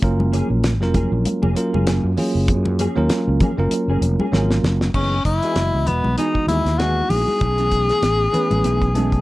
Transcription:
0.02 F#1 F#3 A#3 C#4 F4 A#4, kick, closed hi-hat
0.19 muted clean electric guitar stroke, high conga
0.32 F3 A#3 C#4 G#4, closed hi-hat
0.50 A#1, muted clean electric guitar stroke
0.64 snare, closed hi-hat
0.80 F1 F#3 A#3 C#4 F4 A#4, muted clean electric guitar stroke, snare
0.94 F3 A#3 C#4 G#4, kick, closed hi-hat, low conga
1.12 A#1, muted clean electric guitar stroke
1.25 muted clean electric guitar stroke, closed hi-hat, high conga
1.42 F1 F3 A#3 C#4 G#4, high conga
1.55 F#3 A#3 C#4 F4 A#4, muted clean electric guitar stroke, closed hi-hat
1.73 F#1 A#3 C#4 G#4, high conga
1.87 F3 A#3 C#4 G#4, snare, closed hi-hat
2.04 F#2, muted clean electric guitar stroke
2.17 F#3 A#3 C#4 F4 G#4, muted clean electric guitar stroke, open hi-hat, low conga
2.35 F#1
2.48 F#2, kick, closed hi-hat
2.65 muted clean electric guitar stroke, high conga
2.79 F3 A#3 C#4 G#4, closed hi-hat
2.96 D#2 F#3 A#3 C#4 F4 A#4, muted clean electric guitar stroke
3.09 snare, closed hi-hat
3.28 C#2, muted clean electric guitar stroke
3.40 F3 A#3 C#4 G#4, kick, closed hi-hat, low conga
3.57 F#1 F#3 A#3 C#4 F4 A#4, muted clean electric guitar stroke
3.71 muted clean electric guitar stroke, closed hi-hat
3.88 F#1 F3 A#3 C#4 G#4
4.01 F1, muted clean electric guitar stroke, closed hi-hat
4.20 A#3 C#4 G#4, high conga
4.32 G#1 F3 F#3 A#3 C#4 F4 G#4 A#4, snare
4.51 muted clean electric guitar stroke, snare
4.63 F#1, muted clean electric guitar stroke, snare, low conga
4.81 snare
4.94 F#1 E3 B3 C#4 D#4 G#4, kick, crash
5.25 F#1 E4, muted clean electric guitar stroke, kick, closed hi-hat
5.42 E3 G#3 B3 D#4 F#4 G#4 D#5, closed hi-hat
5.56 F#1, muted clean electric guitar stroke, snare, closed hi-hat
5.73 C#2, muted clean electric guitar stroke
5.86 E1 B3, closed hi-hat, low conga
6.04 B1, muted clean electric guitar stroke, high conga
6.17 E3 G#3 B3 D#4 F#4 G#4, closed hi-hat
6.35 muted fretless electric bass stroke, muted clean electric guitar stroke, kick
6.47 D#2 E3 B3 D#4 E4 G#4, closed hi-hat, high conga
6.66 D#2, muted clean electric guitar stroke, snare, closed hi-hat
6.79 E3 G#3 B3 D#4 E4 F#4 G#4, snare, closed hi-hat
7.10 A#1 G#4, muted clean electric guitar stroke, open hi-hat, low conga
7.28 muted clean electric guitar stroke, high conga
7.41 B1 A3 C#4 E4 G#4, kick, closed hi-hat
7.58 E3 A3 B3 C#4 G#4, closed hi-hat
7.72 muted clean electric guitar stroke, kick, closed hi-hat
7.89 C#4 E4 G#4, snare, closed hi-hat
8.02 A1, muted clean electric guitar stroke, snare, closed hi-hat
8.21 muted clean electric guitar stroke
8.32 E3 A3 B3 C#4 B4, closed hi-hat, low conga
8.51 A1, muted clean electric guitar stroke, closed hi-hat, high conga
8.64 B1 A3 C#4 E4 G#4, closed hi-hat
8.82 muted clean electric guitar stroke, kick, closed hi-hat
8.94 E3 G#3 A3 B3 C#4 E4 G#4 A5, closed hi-hat, high conga
9.12 muted clean electric guitar stroke, kick, closed hi-hat

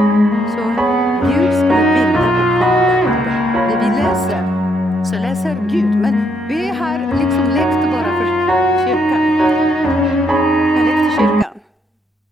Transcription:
Already playing: F2 G#3 G#4 C#5 B5
0.32 A#3
0.77 B3 G#4 C#5 B5
1.22 F#2 C#4
1.69 D#4 F#4 C#5 A#5
2.14 B1 F4
2.60 F#4 D#5 B5
3.07 C#2 A#3
3.54 F4 C#5 B5
3.81 G#3
4.00 F#2 F#4 C#5
4.04 A#5
4.09 F#3
5.61 G#3
6.13 A#3
6.62 B3
7.11 F#2 C#4
7.57 D#4 F#4 C#5 A#5
8.03 F4
8.48 F#4 C#5 A#5
8.93 D#4
9.39 F#4 C#5 A#5
9.84 F2 C#4
10.29 D#4 G#4 C#5 B5
11.17 G#3 G#4 C#5 B5

